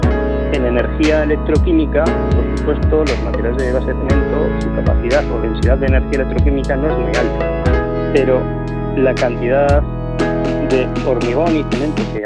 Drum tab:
HH |x-x-x-x-x-x-x-o-|x-x-x-x-x-x-x-x-|x-x-x-x-x-x-x-o-|
CP |----x-------x---|----x-------x---|----x-----------|
SD |---r---------r--|---r---------r--|--------oooooooo|
BD |o-----o--o-o----|o--o--oo-o----o-|------o---------|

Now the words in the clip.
en energía electroquímica, por supuesto, los materiales de base de cemento, su capacidad o densidad de energía electroquímica no es muy alta, pero la cantidad de hormigón y cemento que